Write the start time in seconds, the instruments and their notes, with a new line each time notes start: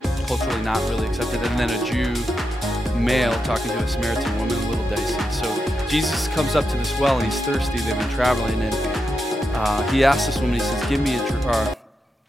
0.04 fm bass C#2, grand piano C#3 C#4 F4 G#4 C5, ambient pad C#4, violin section G#4 G#5, kick, crash, ride, tambourine, sub drop, shaker
0.17 closed hi-hat
0.28 finger snap, open hi-hat, ride, tambourine, shaker
0.40 fm bass G#1, grand piano C#3 C#4 F4 G#4 D#5, closed hi-hat, tambourine, shaker
0.47 ambient pad F5
0.51 kick, snare, clap, ride, tambourine, shaker
0.64 closed hi-hat, shaker
0.75 fm bass F#1, grand piano F#3 C#4 F4 G#4 C#5, open hi-hat, ride, tambourine, shaker
0.87 closed hi-hat, tambourine, shaker
0.98 grand piano F#3 D#4 F#4 A#4 C#5, ambient pad D#4, kick, ride, tambourine, shaker
1.11 fm bass F#1
1.21 grand piano F#3 D#4 F#4 A#4 C#5, open hi-hat, ride, tambourine, shaker
1.34 grand piano F#3 D#4 F#4 A#4 D#5, ambient pad A#4, finger snap, closed hi-hat, ride, tambourine, shaker
1.41 ambient pad F#5
1.45 grand piano F#3 D#4 F#4 A#4 F#5, kick, snare, clap, ride, tambourine, shaker
1.57 fm bass C#2, closed hi-hat, shaker
1.68 finger snap, open hi-hat, ride, tambourine, shaker
1.81 grand piano F#3 D#4 F#4 A#4 C#5, closed hi-hat, tambourine, shaker
1.92 fm bass F#1, grand piano F#3 D#4 F#4 A#4 C#5, kick, ride, tambourine, shaker
2.04 clap, closed hi-hat, ride
2.15 finger snap, open hi-hat, ride, tambourine, shaker
2.25 fm bass F#2, grand piano F#3 D#4 F#4 A#4 F5, ambient pad C#5, closed hi-hat, tambourine, shaker
2.38 kick, snare, clap, ride, tambourine, shaker
2.51 snare, closed hi-hat, shaker
2.61 fm bass G#1, grand piano G#3 D#4 F#4 A#4 D#5, open hi-hat, ride, tambourine, shaker
2.75 closed hi-hat, tambourine, shaker
2.85 grand piano G#3 D#4 F#4 G#4 C5, ambient pad F#4, kick, ride, tambourine, shaker
2.98 fm bass G#1, ambient pad C5
3.09 grand piano G#3 D#4 F#4 G#4 C5, open hi-hat, ride, tambourine, shaker
3.22 grand piano G#3 D#4 F#4 G#4 D#5, closed hi-hat, tambourine, shaker
3.28 ambient pad G#5, clap
3.32 grand piano G#3 D#4 F#4 G#4, kick, snare, ride, shaker
3.45 fm bass D#2, finger snap, kick, closed hi-hat, shaker
3.56 open hi-hat, ride, tambourine, shaker
3.68 grand piano D#4 F#4 G#4 C5, closed hi-hat, tambourine, shaker
3.79 fm bass C#2, grand piano C#3 C#4 F4 G#4 C5, ambient pad C#4, kick, ride, tambourine, shaker
3.92 closed hi-hat
4.03 finger snap, open hi-hat, ride, tambourine, shaker
4.15 fm bass G#1, grand piano C#3 C#4 F4 G#4 D#5, closed hi-hat, tambourine, shaker
4.22 ambient pad F5
4.26 kick, snare, clap, ride, tambourine, shaker
4.39 closed hi-hat, shaker
4.49 fm bass F#1, grand piano F#3 C#4 F4 G#4 C#5, open hi-hat, ride, tambourine, shaker
4.62 closed hi-hat, tambourine, shaker
4.73 grand piano F#3 D#4 F#4 A#4 C#5, ambient pad D#4, kick, ride, tambourine, shaker
4.86 fm bass F#1
4.94 grand piano F#3 D#4 F#4 A#4 C#5, ambient pad A#4, open hi-hat, ride, tambourine, shaker
5.08 grand piano F#3 D#4 F#4 A#4 D#5, finger snap, closed hi-hat, ride, tambourine, shaker
5.15 ambient pad F#5
5.20 grand piano F#3 D#4 F#4 A#4 F#5, kick, snare, clap, ride, tambourine, shaker
5.33 fm bass C#2, closed hi-hat, shaker
5.43 finger snap, open hi-hat, ride, tambourine, shaker
5.56 grand piano F#3 D#4 F#4 A#4 C#5, closed hi-hat, tambourine, shaker
5.66 fm bass F#1, grand piano F#3 D#4 F#4 A#4 C#5, kick, ride, tambourine, shaker
5.79 clap, closed hi-hat, ride, shaker
5.90 finger snap, open hi-hat, ride, tambourine, shaker
6.02 fm bass F#2, grand piano F#3 D#4 F#4 A#4 F5, closed hi-hat, tambourine, shaker
6.09 ambient pad C#5
6.13 kick, snare, clap, ride, tambourine, shaker
6.26 snare, closed hi-hat, shaker
6.37 fm bass G#1, grand piano G#3 D#4 F#4 A#4 D#5, open hi-hat, ride, tambourine, shaker
6.50 closed hi-hat, tambourine, shaker
6.61 grand piano G#3 D#4 F#4 G#4 C5, ambient pad C4, kick, ride, tambourine, shaker
6.73 fm bass G#1, ambient pad G#4
6.84 snare, open hi-hat, ride, tambourine, shaker
6.97 closed hi-hat, tambourine, shaker
7.07 kick, clap, ride, tambourine, shaker
7.20 fm bass G#2, grand piano G#3 D#4 F#4 G#4 D#5, finger snap, kick, snare, closed hi-hat, ride, shaker
7.31 open hi-hat, tambourine, shaker
7.43 closed hi-hat, ride, tambourine, shaker
7.54 fm bass C#2, grand piano C#3 C#4 F4 G#4 C5, ambient pad C#4, kick, ride, tambourine, shaker
7.67 closed hi-hat
7.77 finger snap, open hi-hat, ride, tambourine, shaker
7.90 fm bass G#1, grand piano C#3 C#4 F4 G#4 D#5, closed hi-hat, tambourine, shaker
7.97 ambient pad C5 F5
8.01 kick, snare, clap, ride, shaker
8.14 closed hi-hat, shaker
8.24 fm bass F#1, grand piano F#3 C#4 F4 G#4 C#5, open hi-hat, ride, tambourine, shaker
8.38 closed hi-hat, tambourine, shaker
8.48 grand piano F#3 D#4 F#4 A#4 C#5, ambient pad D#4, kick, ride, tambourine, shaker
8.60 fm bass F#1, ambient pad A#4
8.71 grand piano F#3 D#4 F#4 A#4 C#5, open hi-hat, ride, tambourine, shaker
8.83 grand piano F#3 D#4 F#4 A#4 D#5, finger snap, closed hi-hat, ride, tambourine, shaker
8.91 ambient pad F#5, ride
8.95 grand piano F#3 D#4 F#4 A#4 F#5, kick, snare, clap, tambourine, shaker
9.08 fm bass C#2, closed hi-hat, shaker
9.18 finger snap, open hi-hat, ride, tambourine, shaker
9.30 grand piano F#3 D#4 F#4 A#4 C#5, closed hi-hat, tambourine, shaker
9.42 fm bass F#1, grand piano F#3 D#4 F#4 A#4 C#5, kick, ride, tambourine, shaker
9.54 clap, closed hi-hat, ride
9.60 ambient pad C#5
9.66 finger snap, open hi-hat, ride, tambourine, shaker
9.78 fm bass F#2, grand piano F#3 D#4 F#4 A#4 F5, closed hi-hat, tambourine, shaker
9.89 kick, snare, clap, ride, shaker
10.01 snare, closed hi-hat, shaker
10.11 fm bass G#1, grand piano G#3 D#4 F#4 A#4 D#5, open hi-hat, ride, tambourine, shaker
10.25 closed hi-hat, tambourine, shaker
10.36 grand piano G#3 D#4 F#4 G#4 C5, ambient pad F#4, kick, ride, tambourine, shaker
10.48 fm bass G#1
10.56 grand piano G#3 D#4 F#4 G#4 C5, ambient pad C5, open hi-hat, ride, tambourine, shaker
10.72 grand piano G#3 D#4 F#4 G#4 D#5, closed hi-hat, tambourine, shaker
10.78 ambient pad G#5
10.82 grand piano G#3 D#4 F#4 G#4, kick, snare, clap, ride, tambourine, shaker
10.95 fm bass D#2, finger snap, kick, closed hi-hat, shaker
11.06 open hi-hat, ride, tambourine, shaker
11.18 grand piano D#4 F#4 G#4 C5, closed hi-hat, tambourine, shaker
11.29 fm bass C#2, grand piano C#3 C#4 F4 G#4 C5, ambient pad C#4, kick, ride, tambourine, shaker
11.42 closed hi-hat
11.53 finger snap, open hi-hat, ride, tambourine, shaker
11.65 fm bass G#1, grand piano C#3 C#4 F4 G#4 D#5, closed hi-hat, tambourine, shaker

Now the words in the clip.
culturally not really accepted. And then a Jew male talking to a Samaritan woman, a little dicey. So Jesus comes up to this well and he's thirsty. They've been traveling. And uh, he asks this woman, he says, Give me a drink.